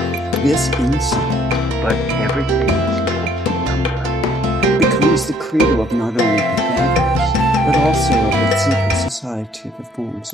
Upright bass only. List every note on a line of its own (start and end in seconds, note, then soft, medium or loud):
0.00 0.47 F2 medium
0.53 1.07 C2 medium
1.11 2.03 C2 medium
2.09 2.64 C2 loud
2.68 3.60 F2 medium
3.66 4.20 C2 loud
4.24 4.60 C2 medium
4.63 4.77 C2 medium
4.82 4.97 C2 loud
5.01 5.16 C2 medium
5.60 5.75 C2 loud
6.76 7.31 C2 loud
7.35 8.27 C2 medium
8.32 8.87 G2 loud
8.90 9.09 F2 medium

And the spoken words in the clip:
This insight, but everything is equal to number, becomes the credo of not only Pythagoras, but also of the secret society that forms